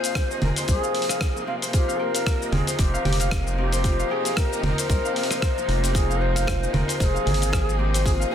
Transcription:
Already playing: C3 F3 A#3 C4 D#4 F4 G#4 C5
0.04 F5, open hi-hat, shaker
0.15 kick, cross-stick, open hi-hat, shaker
0.31 D#5, shaker
0.42 F1 C4 A#4, open hi-hat, low conga
0.56 C5, open hi-hat, shaker
0.68 C2 G#4, kick, open hi-hat, shaker
0.83 F5, shaker
0.95 G#4, open hi-hat
1.02 open hi-hat
1.09 F5, cross-stick, open hi-hat, shaker
1.21 G#4, kick, cross-stick, open hi-hat, shaker
1.35 C4, shaker
1.47 C4 F5
1.62 C5, open hi-hat, shaker
1.73 F4 G4 G#4, kick, open hi-hat, shaker
1.88 F5, shaker
1.99 G4 A#4
2.14 F5, open hi-hat, shaker
2.26 G4, kick, cross-stick, open hi-hat, shaker
2.40 D#5, shaker
2.52 F1 C4 G#4, open hi-hat, low conga
2.67 C5, open hi-hat, shaker
2.79 F1 G4, kick, open hi-hat, shaker
2.94 F5, shaker
3.05 F1 G4, open hi-hat, low conga
3.13 open hi-hat
3.20 F5, open hi-hat, shaker
3.31 kick, cross-stick, open hi-hat, shaker
3.47 C4, shaker
3.58 C4 G4
3.64 G4
3.72 C5, open hi-hat, shaker
3.84 F4, kick, open hi-hat, shaker
3.99 F5, shaker
4.11 G4 G#4
4.25 F5, open hi-hat, shaker
4.36 G4 A#4, kick, cross-stick, open hi-hat, shaker
4.52 D#5, shaker
4.63 F1 C4 A#4, open hi-hat, low conga
4.78 C5, open hi-hat, shaker
4.90 C2 G4, kick, open hi-hat, shaker
5.05 F5, shaker
5.16 F5, open hi-hat
5.23 open hi-hat
5.30 C5, cross-stick, open hi-hat, shaker
5.42 C5, kick, cross-stick, open hi-hat, shaker
5.57 D#4, shaker
5.68 F1 F4 G4, open hi-hat
5.83 C4, open hi-hat, shaker
5.94 F4 G#4, kick, open hi-hat, shaker
6.09 F5, shaker
6.20 G#4 C5
6.36 F5, open hi-hat, shaker
6.47 kick, cross-stick, open hi-hat, shaker
6.62 G#4 D#5, shaker
6.73 F1 C4 A#4, open hi-hat, low conga
6.88 C5, open hi-hat, shaker
7.00 F1 G#4 A#4, kick, open hi-hat, shaker
7.04 G#4
7.14 F5, shaker
7.26 G#1 G#4, open hi-hat, low conga
7.34 open hi-hat
7.40 F5, open hi-hat, shaker
7.52 G#4, kick, cross-stick, open hi-hat, shaker
7.67 C4, shaker
7.78 C4 G4
7.94 C5, open hi-hat, shaker
8.05 F4 G#4, kick, open hi-hat, shaker
8.20 F5, shaker
8.31 G#4 C5

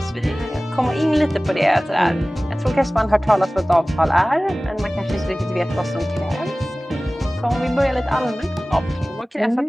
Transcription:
Already playing: C4 D#4 F4
0.09 A#2
0.23 D#2 D#3 A#3 C4 D4 A4, kick, snare, closed hi-hat, high conga, shekere
0.39 kick, snare, closed hi-hat, shekere
0.54 A#2 D#4, snare, closed hi-hat, shekere
0.84 D#3 A#3 C4 D4 G4, open hi-hat, high conga, low conga, shekere
0.99 closed hi-hat, shekere
1.15 F2 D#4, closed hi-hat, shekere
1.30 F4, high conga
1.44 D#3 A#3 C4 D#4, snare, closed hi-hat, shekere
1.60 D5, snare, closed hi-hat, shekere
1.75 closed hi-hat, high conga, shekere
1.90 D#4
2.05 D#3 A#3 C4 D4, closed hi-hat, low conga, shekere
2.21 C4, kick, high conga
2.35 C2 C4, kick, closed hi-hat, low conga, shekere
2.52 A2
2.66 D#3 F3 A#3 C4 D4, kick, snare, closed hi-hat, high conga, shekere
2.82 kick, closed hi-hat, shekere
2.97 C2 D#4, closed hi-hat, shekere
3.27 D#3 A#3 C4 D4, snare, open hi-hat, high conga, shekere
3.42 A#3 C4, closed hi-hat, shekere
3.57 F2 D#4, closed hi-hat, shekere
3.72 F4, high conga
3.87 F2 D#3 A#3, kick, snare, closed hi-hat, shekere
4.03 D4, kick, snare, shekere
4.18 closed hi-hat, high conga, shekere
4.33 D#4
4.48 D#3 A#3 C4, closed hi-hat, low conga, shekere
4.64 C4, kick
4.78 F2 C4 D5, kick, closed hi-hat, low conga, shekere
4.95 A#2
5.09 D#2 D3 D#3 A#3 C4 D#5, kick, snare, closed hi-hat, high conga, shekere
5.24 kick, snare, closed hi-hat, shekere
5.39 A#2 D#4, snare, closed hi-hat, shekere
5.69 D#3 A#3 C4 D4, open hi-hat, high conga, low conga, shekere
5.73 D5
5.84 A#3 C4, closed hi-hat, shekere
6.00 F2 D#4, snare, closed hi-hat, shekere
6.15 F4, high conga
6.29 D#3 A#3 C4, snare, closed hi-hat, shekere
6.33 C5
6.45 A#3 C4 D4, snare, closed hi-hat, shekere
6.60 closed hi-hat, high conga, shekere
6.76 D#4
6.90 D#3 A#3 C4 A#4, closed hi-hat, low conga, shekere
7.06 C4, kick, snare
7.20 C2 C4, kick, closed hi-hat, low conga, shekere
7.24 D#5
7.37 A2
7.50 D#3 F3 A#3 C4 D4 F5, kick, snare, closed hi-hat, high conga, shekere
7.66 kick, closed hi-hat, shekere
7.80 C2 D#4, closed hi-hat, shekere
8.11 D#3 A#3 C4 D4 D#5, open hi-hat, high conga, shekere
8.27 snare, closed hi-hat, shekere
8.42 F2 D#4, closed hi-hat, shekere
8.57 F4, high conga
8.71 F2 D#3 A#3 C4 C5, kick, snare, closed hi-hat, shekere
8.88 D4, kick, snare, shekere
9.01 closed hi-hat, high conga, shekere

